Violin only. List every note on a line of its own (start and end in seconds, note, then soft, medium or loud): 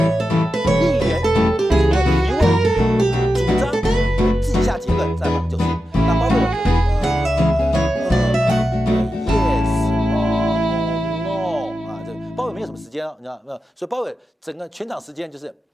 1.70 1.80 E4 medium
1.90 2.30 F#4 medium
2.28 2.41 G#4 medium
2.40 2.69 A#4 loud
5.95 6.32 E4 medium
6.30 6.54 F#4 medium
6.52 7.01 G#4 medium
9.28 12.54 E4 medium